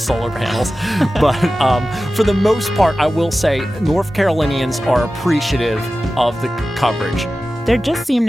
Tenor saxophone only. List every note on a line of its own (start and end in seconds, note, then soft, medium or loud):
0.10 0.67 F4 loud
0.65 1.20 D#4 medium
1.19 1.47 F4 loud
1.45 2.02 F#4 loud
2.00 3.62 G#4 loud
4.44 5.00 F4 loud
4.98 5.54 D#4 medium
5.52 6.26 F4 loud
6.27 6.35 F#4 medium
6.34 6.63 F4 loud
6.61 7.16 G#4 loud
7.14 7.95 F4 loud